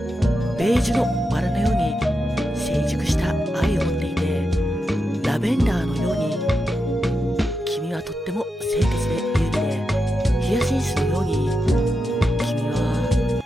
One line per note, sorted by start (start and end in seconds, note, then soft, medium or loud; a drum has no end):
0.00 0.18 D#2 medium
0.00 0.17 G#3 soft
0.00 0.40 G#3 medium
0.00 0.19 B3 soft
0.00 0.75 B3 medium
0.00 0.23 F#4 soft
0.00 0.23 A#4 soft
0.00 0.43 A#4 medium
0.06 0.30 F#4 soft
0.19 0.51 A#1 medium
0.19 2.33 D3 medium
0.19 2.32 G#3 medium
0.19 2.32 B3 medium
0.19 kick loud
0.19 closed hi-hat medium
0.23 1.65 A#2 medium
0.23 2.34 A#4 medium
0.23 0.61 D5 loud
0.40 1.82 G#3 medium
0.58 0.93 D4 medium
0.58 1.31 F5 loud
0.58 closed hi-hat soft
0.75 0.90 A#1 medium
0.75 1.11 B3 medium
0.75 kick medium
0.75 cross-stick medium
0.94 1.23 B1 medium
0.94 1.30 D4 medium
0.94 cross-stick medium
0.94 closed hi-hat medium
1.12 1.47 B3 medium
1.30 1.87 B1 medium
1.30 2.02 D4 medium
1.30 2.05 F5 loud
1.30 closed hi-hat medium
1.48 2.19 B3 medium
1.66 3.17 A#2 medium
1.66 kick medium
1.66 closed hi-hat medium
1.83 3.16 G#3 medium
2.01 2.38 D2 medium
2.01 2.40 D#5 loud
2.01 cross-stick medium
2.01 closed hi-hat soft
2.20 2.54 B3 medium
2.36 2.66 A#1 medium
2.36 3.08 G#3 soft
2.36 3.09 B3 soft
2.36 2.72 D4 medium
2.36 3.09 D4 soft
2.36 2.45 A4 soft
2.36 2.92 D5 loud
2.36 cross-stick medium
2.36 closed hi-hat medium
2.45 3.13 A#4 soft
2.55 2.90 B3 medium
2.73 3.02 D2 medium
2.73 3.16 D4 medium
2.73 closed hi-hat soft
2.92 3.17 B3 medium
3.07 3.38 D#2 medium
3.07 4.52 D#3 medium
3.07 5.55 F3 medium
3.07 5.56 C#4 medium
3.07 5.56 D#4 medium
3.07 kick loud
3.07 closed hi-hat medium
3.11 5.57 G4 medium
3.11 3.48 D#5 loud
3.27 4.70 G3 medium
3.45 3.80 F4 medium
3.45 3.84 C#5 medium
3.45 closed hi-hat soft
3.62 4.06 D#2 medium
3.62 3.99 C#4 medium
3.62 kick medium
3.62 cross-stick medium
3.80 4.15 F4 medium
3.80 4.17 B4 medium
3.80 cross-stick medium
3.80 closed hi-hat medium
4.00 4.35 C#4 medium
4.16 4.74 F2 medium
4.16 4.89 F4 medium
4.16 5.57 A#4 medium
4.16 cross-stick medium
4.16 closed hi-hat soft
4.36 5.06 C#4 medium
4.53 5.68 D#3 medium
4.53 kick medium
4.53 closed hi-hat medium
4.71 5.67 G3 medium
4.88 5.18 G#2 medium
4.88 5.25 F4 medium
4.88 cross-stick medium
4.88 closed hi-hat soft
5.07 5.42 C#4 medium
5.24 5.53 A#2 medium
5.24 6.32 F4 medium
5.24 cross-stick medium
5.24 closed hi-hat medium
5.42 5.78 C#4 medium
5.57 6.17 A#1 medium
5.57 5.96 A#2 medium
5.57 7.34 F3 medium
5.57 7.35 A#3 medium
5.57 7.36 C#4 medium
5.57 kick medium
5.57 closed hi-hat soft
5.62 7.37 G#4 medium
5.79 6.49 C#4 medium
5.96 7.47 A#2 medium
5.96 6.37 D#5 loud
5.96 closed hi-hat medium
6.14 7.97 G#3 medium
6.32 6.67 F4 medium
6.32 6.72 C#5 loud
6.32 closed hi-hat soft
6.49 6.63 A#1 medium
6.49 6.85 C#4 medium
6.49 kick medium
6.49 cross-stick medium
6.67 6.96 A#1 medium
6.67 7.02 F4 medium
6.67 cross-stick medium
6.67 closed hi-hat medium
6.71 7.42 A#4 medium
6.86 7.20 C#4 soft
7.03 7.32 B1 medium
7.03 7.46 F4 medium
7.03 cross-stick medium
7.03 closed hi-hat medium
7.21 7.46 C#4 medium
7.39 8.11 G#4 medium
7.39 kick medium
7.39 snare medium
8.11 8.49 A#4 medium
8.48 8.83 G#4 medium
8.80 9.11 G#1 loud
8.80 11.63 G#3 medium
8.80 11.72 G#3 medium
8.80 11.64 B3 medium
8.80 11.65 F#4 medium
8.80 13.41 G#4 medium
8.80 11.37 A#4 medium
8.80 9.16 B4 loud
8.80 11.65 F#5 medium
8.80 13.41 A#5 medium
8.80 kick loud
8.80 closed hi-hat medium
8.80 crash loud
8.80 shaker medium
8.85 11.66 A#5 medium
9.00 shaker soft
9.18 11.34 B3 medium
9.18 9.56 B4 medium
9.18 closed hi-hat soft
9.18 shaker medium
9.18 shaker soft
9.35 9.50 G#1 medium
9.35 kick medium
9.35 cross-stick medium
9.35 shaker soft
9.35 shaker medium
9.53 9.83 G#2 loud
9.53 10.25 F#4 medium
9.53 9.94 D#5 medium
9.53 cross-stick medium
9.53 closed hi-hat medium
9.53 shaker medium
9.71 shaker medium
9.71 shaker soft
9.89 10.18 G#1 medium
9.89 10.27 C#5 medium
9.89 cross-stick medium
9.89 closed hi-hat medium
9.89 shaker medium
10.07 shaker medium
10.07 shaker soft
10.25 10.54 A#1 medium
10.25 10.97 F#4 medium
10.25 10.94 B4 loud
10.25 kick medium
10.25 closed hi-hat medium
10.25 shaker medium
10.42 shaker medium
10.44 shaker soft
10.60 10.89 F#1 medium
10.60 cross-stick medium
10.60 closed hi-hat soft
10.60 shaker soft
10.79 shaker medium
10.79 shaker soft
10.96 11.25 F#1 medium
10.96 11.69 F#4 medium
10.96 11.36 G#4 medium
10.96 cross-stick medium
10.96 closed hi-hat medium
10.96 shaker medium
11.15 shaker medium
11.15 shaker soft
11.33 11.68 G#1 medium
11.33 12.40 B3 medium
11.33 11.72 F#4 medium
11.33 closed hi-hat medium
11.33 shaker soft
11.33 shaker medium
11.50 shaker soft
11.50 shaker medium
11.66 11.97 A#1 loud
11.66 13.41 A#2 medium
11.66 13.41 G#3 medium
11.66 13.41 B3 medium
11.66 13.41 D4 medium
11.66 13.41 D5 medium
11.66 kick loud
11.66 closed hi-hat medium
11.66 shaker medium
11.70 13.41 A#3 medium
11.70 12.75 D4 medium
11.70 12.05 A#4 loud
11.86 shaker soft
12.04 13.41 G#3 medium
12.04 12.42 A#4 medium
12.04 closed hi-hat soft
12.04 shaker soft
12.21 12.36 A#1 medium
12.21 kick medium
12.21 cross-stick medium
12.21 shaker soft
12.39 12.68 A#2 loud
12.39 13.10 B3 medium
12.39 12.78 D5 loud
12.39 cross-stick medium
12.39 closed hi-hat medium
12.39 shaker medium
12.40 shaker medium
12.57 shaker medium
12.57 shaker soft
12.75 13.04 A#1 medium
12.75 13.41 D4 medium
12.75 13.15 B4 medium
12.75 closed hi-hat medium
12.75 shaker medium
12.94 shaker soft
13.11 13.40 B1 medium
13.11 13.41 B3 medium
13.11 13.41 A#4 loud
13.11 kick medium
13.11 closed hi-hat medium
13.11 shaker medium
13.29 shaker medium
13.29 shaker soft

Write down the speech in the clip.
ベージュのバラのように成熟した愛を持っていて、ラベンダーのように、君はとっても清潔で優美で、ヒヤシンスのように、君は